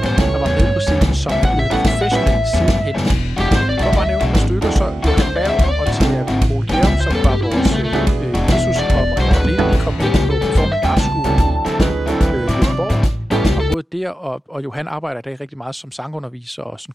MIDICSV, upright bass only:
0, 0, Header, 1, 2, 480
1, 0, Start_track
1, 0, Tempo, 414651
1, 1658, Time_signature, 4, 2, 24, 8
1, 15905, End_track
2, 0, Start_track
2, 0, Title_t, "Upright bass"
2, 0, Program_c, 0, 32
2, 40, Note_on_c, 0, 33, 84
2, 163, Note_off_c, 0, 33, 0
2, 200, Note_on_c, 0, 37, 80
2, 443, Note_off_c, 0, 37, 0
2, 527, Note_on_c, 0, 40, 92
2, 649, Note_off_c, 0, 40, 0
2, 685, Note_on_c, 0, 43, 90
2, 927, Note_off_c, 0, 43, 0
2, 1011, Note_on_c, 0, 40, 92
2, 1132, Note_off_c, 0, 40, 0
2, 1167, Note_on_c, 0, 37, 86
2, 1409, Note_off_c, 0, 37, 0
2, 1489, Note_on_c, 0, 37, 81
2, 1612, Note_off_c, 0, 37, 0
2, 1655, Note_on_c, 0, 33, 98
2, 1895, Note_off_c, 0, 33, 0
2, 1978, Note_on_c, 0, 33, 88
2, 2098, Note_off_c, 0, 33, 0
2, 2135, Note_on_c, 0, 33, 86
2, 2495, Note_off_c, 0, 33, 0
2, 2619, Note_on_c, 0, 33, 86
2, 2859, Note_off_c, 0, 33, 0
2, 2934, Note_on_c, 0, 40, 89
2, 3057, Note_off_c, 0, 40, 0
2, 3103, Note_on_c, 0, 43, 81
2, 3342, Note_off_c, 0, 43, 0
2, 3422, Note_on_c, 0, 30, 86
2, 3543, Note_off_c, 0, 30, 0
2, 3586, Note_on_c, 0, 28, 91
2, 3824, Note_off_c, 0, 28, 0
2, 3919, Note_on_c, 0, 28, 82
2, 4034, Note_off_c, 0, 28, 0
2, 4065, Note_on_c, 0, 32, 90
2, 4304, Note_off_c, 0, 32, 0
2, 4393, Note_on_c, 0, 35, 93
2, 4510, Note_off_c, 0, 35, 0
2, 4541, Note_on_c, 0, 38, 92
2, 4782, Note_off_c, 0, 38, 0
2, 4872, Note_on_c, 0, 35, 95
2, 4990, Note_off_c, 0, 35, 0
2, 5027, Note_on_c, 0, 32, 89
2, 5266, Note_off_c, 0, 32, 0
2, 5353, Note_on_c, 0, 40, 84
2, 5471, Note_off_c, 0, 40, 0
2, 5508, Note_on_c, 0, 38, 89
2, 5746, Note_off_c, 0, 38, 0
2, 5830, Note_on_c, 0, 38, 85
2, 5949, Note_off_c, 0, 38, 0
2, 5989, Note_on_c, 0, 38, 84
2, 6346, Note_off_c, 0, 38, 0
2, 6469, Note_on_c, 0, 38, 86
2, 6707, Note_off_c, 0, 38, 0
2, 6794, Note_on_c, 0, 45, 91
2, 6911, Note_off_c, 0, 45, 0
2, 6944, Note_on_c, 0, 48, 92
2, 7183, Note_off_c, 0, 48, 0
2, 7268, Note_on_c, 0, 32, 89
2, 7388, Note_off_c, 0, 32, 0
2, 7423, Note_on_c, 0, 33, 91
2, 7663, Note_off_c, 0, 33, 0
2, 7743, Note_on_c, 0, 33, 86
2, 7864, Note_off_c, 0, 33, 0
2, 7900, Note_on_c, 0, 37, 87
2, 8140, Note_off_c, 0, 37, 0
2, 8215, Note_on_c, 0, 40, 92
2, 8339, Note_off_c, 0, 40, 0
2, 8381, Note_on_c, 0, 43, 88
2, 8621, Note_off_c, 0, 43, 0
2, 8686, Note_on_c, 0, 40, 93
2, 8812, Note_off_c, 0, 40, 0
2, 8859, Note_on_c, 0, 37, 88
2, 9099, Note_off_c, 0, 37, 0
2, 9161, Note_on_c, 0, 37, 86
2, 9289, Note_off_c, 0, 37, 0
2, 9335, Note_on_c, 0, 28, 91
2, 9576, Note_off_c, 0, 28, 0
2, 9651, Note_on_c, 0, 28, 86
2, 9775, Note_off_c, 0, 28, 0
2, 9820, Note_on_c, 0, 28, 86
2, 10178, Note_off_c, 0, 28, 0
2, 10298, Note_on_c, 0, 28, 96
2, 10537, Note_off_c, 0, 28, 0
2, 10612, Note_on_c, 0, 35, 90
2, 10734, Note_off_c, 0, 35, 0
2, 10776, Note_on_c, 0, 38, 87
2, 11015, Note_off_c, 0, 38, 0
2, 11094, Note_on_c, 0, 32, 92
2, 11215, Note_off_c, 0, 32, 0
2, 11256, Note_on_c, 0, 33, 87
2, 11494, Note_off_c, 0, 33, 0
2, 11571, Note_on_c, 0, 33, 83
2, 11693, Note_off_c, 0, 33, 0
2, 11738, Note_on_c, 0, 37, 85
2, 11975, Note_off_c, 0, 37, 0
2, 12061, Note_on_c, 0, 40, 85
2, 12179, Note_off_c, 0, 40, 0
2, 12214, Note_on_c, 0, 43, 88
2, 12452, Note_off_c, 0, 43, 0
2, 12541, Note_on_c, 0, 40, 87
2, 12658, Note_off_c, 0, 40, 0
2, 12693, Note_on_c, 0, 37, 85
2, 12931, Note_off_c, 0, 37, 0
2, 13015, Note_on_c, 0, 37, 82
2, 13134, Note_off_c, 0, 37, 0
2, 13171, Note_on_c, 0, 38, 86
2, 13409, Note_off_c, 0, 38, 0
2, 13494, Note_on_c, 0, 38, 83
2, 13613, Note_off_c, 0, 38, 0
2, 13655, Note_on_c, 0, 38, 83
2, 14010, Note_off_c, 0, 38, 0
2, 14132, Note_on_c, 0, 38, 93
2, 14368, Note_off_c, 0, 38, 0
2, 14449, Note_on_c, 0, 45, 91
2, 14568, Note_off_c, 0, 45, 0
2, 14606, Note_on_c, 0, 48, 81
2, 14845, Note_off_c, 0, 48, 0
2, 14932, Note_on_c, 0, 45, 84
2, 15050, Note_off_c, 0, 45, 0
2, 15082, Note_on_c, 0, 33, 85
2, 15321, Note_off_c, 0, 33, 0
2, 15400, Note_on_c, 0, 33, 84
2, 15521, Note_off_c, 0, 33, 0
2, 15563, Note_on_c, 0, 37, 85
2, 15801, Note_off_c, 0, 37, 0
2, 15905, End_track
0, 0, End_of_file